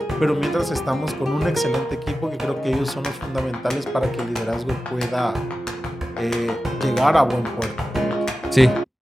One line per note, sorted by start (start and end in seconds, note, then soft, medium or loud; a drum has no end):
0.00 0.11 G#4 medium
0.10 1.41 F2 medium
0.10 0.27 G4 medium
0.10 cajon bass loud
0.26 1.39 G3 medium
0.26 0.43 C4 medium
0.43 0.59 F4 medium
0.43 cajon slap loud
0.59 0.76 G#4 loud
0.59 cajon bass medium
0.75 0.92 G4 medium
0.75 cajon bass loud
0.75 cajon slap soft
0.92 1.09 C4 loud
0.92 cajon slap soft
1.08 1.25 F4 medium
1.08 cajon slap loud
1.26 1.42 G4 loud
1.41 2.39 D#3 medium
1.41 1.56 G#4 medium
1.41 cajon bass loud
1.56 2.70 A#3 medium
1.56 2.06 A#4 loud
1.74 cajon slap loud
1.91 cajon bass medium
2.07 cajon bass loud
2.24 2.71 D#4 soft
2.40 2.56 D#3 medium
2.40 cajon slap medium
2.56 2.72 C#3 medium
2.73 2.89 C3 medium
2.73 cajon bass loud
2.90 4.21 F3 medium
3.05 cajon slap loud
3.05 clap medium
3.22 3.86 F4 medium
3.22 cajon bass medium
3.38 cajon bass loud
3.38 cajon slap soft
3.56 4.06 C4 soft
3.70 cajon slap loud
3.70 clap loud
3.86 4.03 G#4 medium
4.03 4.20 C3 medium
4.03 4.19 A#4 medium
4.03 cajon bass loud
4.19 5.51 F3 medium
4.19 4.68 C5 loud
4.35 cajon slap loud
4.35 clap medium
4.53 cajon bass medium
4.53 cajon slap soft
4.69 6.01 C5 medium
4.69 cajon bass loud
4.85 cajon slap soft
5.02 cajon slap loud
5.02 clap loud
5.20 6.17 F4 soft
5.35 6.64 F2 medium
5.35 cajon bass loud
5.51 7.51 F3 medium
5.67 cajon slap loud
5.67 clap medium
5.84 cajon bass medium
6.01 6.33 C5 medium
6.01 cajon bass loud
6.01 cajon slap soft
6.18 6.64 G4 soft
6.32 6.48 C5 medium
6.32 cajon slap loud
6.32 clap medium
6.48 6.65 A#4 medium
6.65 7.96 F2 medium
6.65 6.79 C5 loud
6.65 cajon bass loud
6.81 7.94 G#3 medium
6.81 7.30 C5 loud
6.97 cajon slap loud
6.97 clap loud
7.14 cajon bass medium
7.14 cajon slap soft
7.30 7.62 C5 soft
7.30 cajon slap loud
7.47 7.95 G4 soft
7.47 cajon slap medium
7.62 7.94 C5 medium
7.62 cajon bass medium
7.62 clap loud
7.79 cajon bass loud
7.94 8.11 A#2 medium
7.94 8.11 F3 medium
7.94 8.11 G#3 medium
7.94 8.11 C#4 medium
7.94 8.10 F4 loud
7.94 cajon bass loud
8.11 8.27 G#3 medium
8.11 8.27 C#4 medium
8.11 8.27 F4 medium
8.27 muted nylon-string guitar stroke medium
8.27 cajon slap loud
8.27 clap medium
8.43 8.59 G#3 medium
8.43 8.59 C#4 medium
8.43 8.59 F4 medium
8.43 cajon bass medium
8.43 cajon slap soft
8.59 8.76 A#2 loud
8.59 8.76 F3 loud
8.59 8.76 G#3 loud
8.59 8.75 C#4 medium
8.59 8.74 F4 loud
8.59 cajon bass loud
8.75 8.85 G#3 medium
8.75 8.85 C#4 medium
8.75 8.85 F4 medium
8.75 cajon slap soft